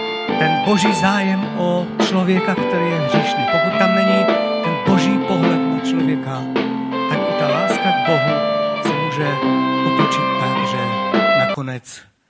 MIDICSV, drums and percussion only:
0, 0, Header, 1, 2, 480
1, 0, Start_track
1, 0, Tempo, 570885
1, 240, Time_signature, 4, 2, 24, 8
1, 9706, End_track
2, 0, Start_track
2, 0, Title_t, "Drums"
2, 46, Note_on_c, 9, 51, 58
2, 130, Note_off_c, 9, 51, 0
2, 234, Note_on_c, 9, 51, 89
2, 239, Note_on_c, 9, 36, 126
2, 318, Note_off_c, 9, 51, 0
2, 323, Note_off_c, 9, 36, 0
2, 529, Note_on_c, 9, 51, 60
2, 613, Note_off_c, 9, 51, 0
2, 714, Note_on_c, 9, 38, 117
2, 714, Note_on_c, 9, 51, 74
2, 798, Note_off_c, 9, 38, 0
2, 798, Note_off_c, 9, 51, 0
2, 1014, Note_on_c, 9, 51, 63
2, 1098, Note_off_c, 9, 51, 0
2, 1197, Note_on_c, 9, 51, 82
2, 1199, Note_on_c, 9, 36, 112
2, 1281, Note_off_c, 9, 51, 0
2, 1283, Note_off_c, 9, 36, 0
2, 1493, Note_on_c, 9, 51, 64
2, 1577, Note_off_c, 9, 51, 0
2, 1678, Note_on_c, 9, 38, 109
2, 1678, Note_on_c, 9, 51, 86
2, 1762, Note_off_c, 9, 38, 0
2, 1762, Note_off_c, 9, 51, 0
2, 1973, Note_on_c, 9, 51, 65
2, 2057, Note_off_c, 9, 51, 0
2, 2162, Note_on_c, 9, 36, 127
2, 2165, Note_on_c, 9, 51, 97
2, 2246, Note_off_c, 9, 36, 0
2, 2250, Note_off_c, 9, 51, 0
2, 2454, Note_on_c, 9, 51, 67
2, 2539, Note_off_c, 9, 51, 0
2, 2636, Note_on_c, 9, 38, 107
2, 2636, Note_on_c, 9, 51, 88
2, 2720, Note_off_c, 9, 38, 0
2, 2720, Note_off_c, 9, 51, 0
2, 2932, Note_on_c, 9, 51, 72
2, 3016, Note_off_c, 9, 51, 0
2, 3120, Note_on_c, 9, 51, 88
2, 3121, Note_on_c, 9, 36, 112
2, 3204, Note_off_c, 9, 51, 0
2, 3206, Note_off_c, 9, 36, 0
2, 3413, Note_on_c, 9, 51, 73
2, 3497, Note_off_c, 9, 51, 0
2, 3600, Note_on_c, 9, 38, 121
2, 3600, Note_on_c, 9, 51, 83
2, 3684, Note_off_c, 9, 38, 0
2, 3684, Note_off_c, 9, 51, 0
2, 3900, Note_on_c, 9, 51, 63
2, 3984, Note_off_c, 9, 51, 0
2, 4083, Note_on_c, 9, 36, 123
2, 4085, Note_on_c, 9, 51, 95
2, 4167, Note_off_c, 9, 36, 0
2, 4169, Note_off_c, 9, 51, 0
2, 4378, Note_on_c, 9, 51, 61
2, 4462, Note_off_c, 9, 51, 0
2, 4564, Note_on_c, 9, 38, 102
2, 4564, Note_on_c, 9, 51, 82
2, 4648, Note_off_c, 9, 38, 0
2, 4648, Note_off_c, 9, 51, 0
2, 4858, Note_on_c, 9, 51, 62
2, 4942, Note_off_c, 9, 51, 0
2, 5039, Note_on_c, 9, 36, 117
2, 5040, Note_on_c, 9, 51, 80
2, 5123, Note_off_c, 9, 36, 0
2, 5124, Note_off_c, 9, 51, 0
2, 5332, Note_on_c, 9, 51, 64
2, 5416, Note_off_c, 9, 51, 0
2, 5513, Note_on_c, 9, 38, 113
2, 5513, Note_on_c, 9, 51, 79
2, 5597, Note_off_c, 9, 38, 0
2, 5597, Note_off_c, 9, 51, 0
2, 5811, Note_on_c, 9, 51, 61
2, 5895, Note_off_c, 9, 51, 0
2, 5997, Note_on_c, 9, 51, 93
2, 5999, Note_on_c, 9, 36, 123
2, 6081, Note_off_c, 9, 51, 0
2, 6083, Note_off_c, 9, 36, 0
2, 6289, Note_on_c, 9, 51, 67
2, 6373, Note_off_c, 9, 51, 0
2, 6474, Note_on_c, 9, 38, 108
2, 6474, Note_on_c, 9, 51, 85
2, 6558, Note_off_c, 9, 38, 0
2, 6558, Note_off_c, 9, 51, 0
2, 6765, Note_on_c, 9, 51, 68
2, 6849, Note_off_c, 9, 51, 0
2, 6953, Note_on_c, 9, 51, 88
2, 6959, Note_on_c, 9, 36, 116
2, 7037, Note_off_c, 9, 51, 0
2, 7043, Note_off_c, 9, 36, 0
2, 7249, Note_on_c, 9, 51, 69
2, 7334, Note_off_c, 9, 51, 0
2, 7440, Note_on_c, 9, 38, 111
2, 7440, Note_on_c, 9, 51, 90
2, 7524, Note_off_c, 9, 38, 0
2, 7524, Note_off_c, 9, 51, 0
2, 7737, Note_on_c, 9, 51, 66
2, 7821, Note_off_c, 9, 51, 0
2, 7922, Note_on_c, 9, 36, 124
2, 7923, Note_on_c, 9, 51, 95
2, 8006, Note_off_c, 9, 36, 0
2, 8007, Note_off_c, 9, 51, 0
2, 8215, Note_on_c, 9, 51, 64
2, 8299, Note_off_c, 9, 51, 0
2, 8399, Note_on_c, 9, 38, 113
2, 8399, Note_on_c, 9, 51, 78
2, 8483, Note_off_c, 9, 38, 0
2, 8483, Note_off_c, 9, 51, 0
2, 8693, Note_on_c, 9, 51, 59
2, 8777, Note_off_c, 9, 51, 0
2, 8877, Note_on_c, 9, 51, 84
2, 8882, Note_on_c, 9, 36, 111
2, 8961, Note_off_c, 9, 51, 0
2, 8966, Note_off_c, 9, 36, 0
2, 9179, Note_on_c, 9, 51, 62
2, 9263, Note_off_c, 9, 51, 0
2, 9363, Note_on_c, 9, 38, 112
2, 9363, Note_on_c, 9, 51, 83
2, 9447, Note_off_c, 9, 38, 0
2, 9447, Note_off_c, 9, 51, 0
2, 9657, Note_on_c, 9, 51, 61
2, 9706, Note_off_c, 9, 51, 0
2, 9706, End_track
0, 0, End_of_file